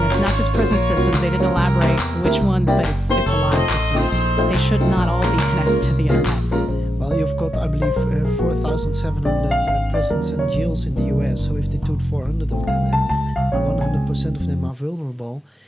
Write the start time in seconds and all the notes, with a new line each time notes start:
Already playing: F#1 C#4 F4 A#4
0.11 A#3 C#4 F4 F#4 C#5, clap, tambourine
0.27 G#1 C#5, clap, tambourine
0.54 A#3 C#4 F4 F#4 G#4 C5, tambourine
0.70 A#1 F4 A#4 C#5, tambourine
0.96 C2 A#3 C#4 F4 F#4 C#5, tambourine
1.13 C#2 A#4, clap, tambourine
1.39 A#3 C#4 E4 F4 F#4 G4 A#4 C#5, tambourine
1.56 C2 C3, tambourine
1.82 A#3 C4 E4 G4 C5, clap, tambourine
1.99 E2, clap, tambourine
2.24 D2 A#3 C4 E4 G4 A#4, tambourine
2.41 C2, tambourine
2.67 A#3 C4 E4 G4 D5, tambourine
2.83 F#1, clap, tambourine
3.09 A#3 C4 E4 G4 C5, tambourine
3.26 F1 A4 C#5, tambourine
3.52 A3 C4 D#4 F4 A4 C5 D#5, clap, tambourine
3.69 A1, clap, tambourine
3.94 A3 C4 D#4 F4 A4 C5 D#5, tambourine
4.12 A#1, tambourine
4.38 A3 C4 D#4 F4 C5, tambourine
4.54 C2 C4 D#4 A4, clap, tambourine
4.80 A3 C4 D#4 F4 A4, tambourine
4.97 A#1 A#2 C#4 F4 A#4, tambourine
5.23 G#3 A#3 C#4 F4 A#4, clap, tambourine
5.39 C#2, clap, tambourine
5.66 G#3 A#3 C#4 F4 A#4, tambourine
5.82 C2, tambourine
6.09 G#3 A#3 C#4 F4 G#4, tambourine
6.25 A#1, clap, tambourine
6.51 G#3 A#3 C#4 F4 A#4, tambourine
6.67 A#1 C#3 G#3 C5
7.11 C#2 C#5
7.53 A#1 D#5
7.82 C5
7.96 B1 A#4
8.25 G#4
8.38 A#1 F3 G#3 A#3 F#4
8.68 A#4
8.83 F#1
9.24 A#1 D3 G#3 C4 D5
9.51 F5
9.67 G#1 F5
9.94 D5
10.10 D#2 F3 F#3 C#4 A#4
10.39 C#5
10.54 A#1
10.96 C2 E3 A#3 D4
11.39 F#1
11.82 F1
12.25 A1
12.50 F3 A3 C4
12.67 C2 F5
12.93 A5
13.09 C#2 A5
13.36 C2 F5
13.52 A#1 C#3 G#3 C4 C#5
13.81 G#5
13.96 C#2
14.40 F2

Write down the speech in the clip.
And it's not just prison systems. They didn't elaborate which ones, but it's it's a lot of systems. They should not all be connected to the internet. Well, you've got, I believe, uh, 4,700 uh, prisons and jails in the US. So if they took 400 of them and 100% of them are vulnerable,